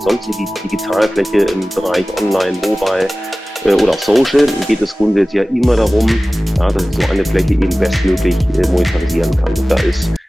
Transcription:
0.00 4.67 A3 medium
0.00 4.67 E4 medium
0.00 0.14 G4 medium
0.00 4.71 A4 medium
0.00 4.67 E5 medium
0.00 4.71 E5 medium
0.00 1.90 A5 medium
0.00 4.71 B5 medium
0.00 riser medium
0.00 cabasa soft
0.09 kick loud
0.09 snare medium
0.09 closed hi-hat medium
0.09 cabasa soft
0.23 closed hi-hat medium
0.33 open hi-hat loud
0.33 cabasa medium
0.46 closed hi-hat soft
0.46 cabasa soft
0.56 kick loud
0.56 snare medium
0.56 closed hi-hat medium
0.56 cabasa soft
0.70 1.16 E4 loud
0.70 closed hi-hat medium
0.79 open hi-hat loud
0.79 cabasa medium
0.93 cross-stick medium
0.93 open hi-hat medium
0.93 cabasa soft
1.02 kick loud
1.02 snare medium
1.02 closed hi-hat medium
1.02 cabasa soft
1.16 closed hi-hat medium
1.25 open hi-hat loud
1.25 cabasa medium
1.39 cabasa soft
1.48 kick loud
1.48 snare medium
1.48 closed hi-hat medium
1.48 cabasa soft
1.62 closed hi-hat medium
1.71 open hi-hat loud
1.71 cabasa medium
1.85 cabasa soft
1.94 4.68 G5 medium
1.94 kick loud
1.94 snare medium
1.94 closed hi-hat medium
1.94 cabasa soft
2.08 closed hi-hat medium
2.17 snare medium
2.17 open hi-hat loud
2.17 cabasa medium
2.31 closed hi-hat soft
2.31 cabasa soft
2.40 kick loud
2.40 snare medium
2.40 closed hi-hat medium
2.40 cabasa soft
2.54 closed hi-hat medium
2.63 snare medium
2.63 open hi-hat loud
2.63 cabasa medium
2.77 closed hi-hat soft
2.77 cabasa soft
2.86 kick loud
2.86 snare medium
2.86 closed hi-hat medium
2.86 cabasa soft
3.00 closed hi-hat medium
3.10 snare medium
3.10 open hi-hat loud
3.10 cabasa medium
3.24 cabasa soft
3.33 kick loud
3.33 snare medium
3.33 closed hi-hat medium
3.33 cabasa soft
3.46 closed hi-hat soft
3.56 snare medium
3.56 open hi-hat loud
3.56 cabasa medium
3.70 3.84 G4 medium
3.70 cabasa soft
3.79 kick loud
3.79 snare medium
3.79 closed hi-hat medium
3.79 cabasa soft
3.93 snare medium
3.93 closed hi-hat medium
4.02 snare medium
4.02 open hi-hat loud
4.02 cabasa medium
4.16 snare medium
4.16 closed hi-hat soft
4.16 cabasa soft
4.25 kick loud
4.25 snare medium
4.25 closed hi-hat medium
4.25 cabasa soft
4.39 snare medium
4.39 closed hi-hat medium
4.48 4.65 G4 loud
4.48 snare loud
4.48 open hi-hat loud
4.48 cabasa medium
4.62 snare medium
4.62 open hi-hat medium
4.62 cabasa soft
4.94 5.40 E4 medium
5.63 5.85 A1 medium
5.63 10.16 A3 medium
5.63 10.16 E4 medium
5.63 10.16 A4 medium
5.63 10.16 A4 loud
5.63 kick loud
5.63 crash loud
5.63 cabasa soft
5.77 cross-stick medium
5.86 6.31 C2 loud
5.86 open hi-hat loud
5.86 cabasa medium
5.99 9.71 E5 medium
5.99 closed hi-hat medium
5.99 cabasa soft
6.09 kick loud
6.09 clap loud
6.09 cabasa soft
6.23 closed hi-hat medium
6.33 6.54 A1 loud
6.33 open hi-hat medium
6.33 cabasa medium
6.47 closed hi-hat medium
6.47 cabasa soft
6.56 6.77 A1 loud
6.56 kick loud
6.56 cabasa soft
6.70 closed hi-hat medium
6.79 6.90 A1 loud
6.79 cross-stick medium
6.79 open hi-hat loud
6.79 cabasa medium
6.93 7.00 A1 medium
6.93 closed hi-hat medium
6.93 cabasa soft
7.02 kick loud
7.02 clap loud
7.02 cabasa soft
7.16 closed hi-hat soft
7.25 7.47 A1 loud
7.25 open hi-hat medium
7.25 cabasa medium
7.39 closed hi-hat medium
7.39 cabasa soft
7.48 7.70 A1 medium
7.48 kick loud
7.48 cabasa soft
7.62 cross-stick medium
7.71 8.16 C2 loud
7.71 open hi-hat loud
7.71 cabasa medium
7.85 closed hi-hat medium
7.85 cabasa soft
7.94 kick loud
7.94 clap loud
7.94 cabasa soft
8.08 closed hi-hat medium
8.17 8.39 A1 loud
8.17 open hi-hat medium
8.17 cabasa medium
8.31 closed hi-hat medium
8.31 cabasa soft
8.40 8.62 G1 loud
8.40 kick loud
8.40 cabasa soft
8.54 closed hi-hat medium
8.63 9.08 C2 loud
8.63 cross-stick medium
8.63 open hi-hat loud
8.63 cabasa medium
8.77 closed hi-hat medium
8.77 cabasa soft
8.86 kick loud
8.86 clap loud
8.86 cabasa soft
9.00 closed hi-hat soft
9.10 9.31 A1 loud
9.10 open hi-hat medium
9.10 cabasa medium
9.23 closed hi-hat medium
9.23 cabasa soft
9.33 9.54 A1 medium
9.33 kick loud
9.33 cabasa soft
9.46 cross-stick medium
9.56 10.00 C2 loud
9.56 open hi-hat loud
9.56 cabasa medium
9.68 10.16 D5 medium
9.68 closed hi-hat medium
9.68 cabasa soft
9.79 kick loud
9.79 clap loud
9.79 cabasa soft
9.93 closed hi-hat medium
10.02 10.16 A1 loud
10.02 open hi-hat loud
10.02 cabasa medium

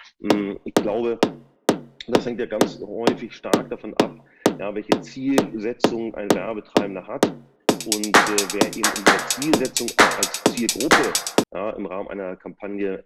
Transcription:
0.30 kick loud
0.77 kick loud
1.23 kick loud
1.69 kick loud
2.15 kick loud
2.61 kick loud
3.07 kick loud
3.53 kick loud
4.00 kick loud
4.46 kick loud
4.92 kick loud
5.38 kick loud
5.84 kick loud
6.30 kick loud
6.77 kick loud
7.23 kick loud
7.69 kick loud
7.69 closed hi-hat medium
7.80 closed hi-hat soft
7.92 closed hi-hat medium
8.04 closed hi-hat soft
8.15 kick loud
8.15 clap loud
8.15 closed hi-hat medium
8.27 closed hi-hat soft
8.38 closed hi-hat medium
8.50 closed hi-hat soft
8.61 kick loud
8.61 closed hi-hat medium
8.73 closed hi-hat soft
8.84 clap soft
8.84 closed hi-hat medium
8.96 closed hi-hat soft
9.07 kick loud
9.07 clap loud
9.07 closed hi-hat medium
9.19 closed hi-hat soft
9.30 closed hi-hat medium
9.42 closed hi-hat soft
9.53 kick loud
9.53 closed hi-hat medium
9.65 closed hi-hat soft
9.77 closed hi-hat medium
9.88 closed hi-hat soft
9.99 kick loud
9.99 clap loud
9.99 closed hi-hat medium
10.11 closed hi-hat soft
10.23 closed hi-hat medium
10.34 closed hi-hat soft
10.46 kick loud
10.46 closed hi-hat medium
10.57 closed hi-hat soft
10.69 closed hi-hat medium
10.80 closed hi-hat soft
10.92 kick loud
10.92 clap loud
10.92 closed hi-hat medium
11.04 closed hi-hat soft
11.15 closed hi-hat medium
11.27 closed hi-hat soft
11.38 kick loud
11.38 closed hi-hat medium

